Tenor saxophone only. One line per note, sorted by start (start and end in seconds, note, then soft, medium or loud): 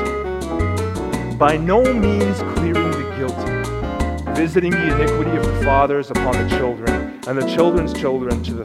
0.00 0.21 G#3 medium
0.24 0.44 F#3 medium
0.42 0.59 E3 medium
0.60 0.76 G#3 medium
0.78 0.97 A3 medium
0.96 1.31 F#3 medium
1.85 1.93 G#3 medium
2.03 2.20 A#3 medium
2.21 2.40 B3 medium
2.39 2.56 G#3 medium
2.56 2.65 A#3 medium
2.75 3.12 G#3 medium
3.11 3.30 G3 medium
3.29 3.49 F3 medium
3.47 3.66 G3 medium
3.65 3.82 G#3 medium
3.83 4.16 F3 medium
4.72 4.88 G3 medium
4.89 5.27 A3 medium
5.25 5.63 A#3 medium
5.61 5.79 G3 medium
6.15 6.24 F#3 medium
6.33 6.42 F#3 medium
6.52 6.60 F#3 medium
6.87 6.96 F#3 medium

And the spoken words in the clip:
here. By no means clearing the guilty, visiting the iniquity of the fathers upon the children, and the children's children to the